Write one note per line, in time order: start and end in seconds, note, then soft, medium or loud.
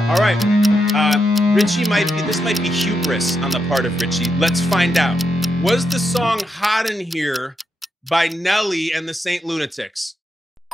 0.00 0.39 A#2 loud
0.00 0.40 A#3 loud
0.40 0.70 G#2 loud
0.40 0.71 G#3 loud
0.71 1.63 G#2 medium
0.71 1.64 G#3 loud
1.64 1.94 F2 medium
1.64 1.94 F3 loud
1.95 2.24 D#3 loud
1.95 2.25 D#4 loud
2.24 6.19 F2 medium
2.24 6.20 C3 loud
2.24 6.21 F3 loud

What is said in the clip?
All right. Uh, Richie might be. This might be hubris on the part of Richie. Let's find out. Was the song "Hot in Here" by Nelly and the Saint Lunatics?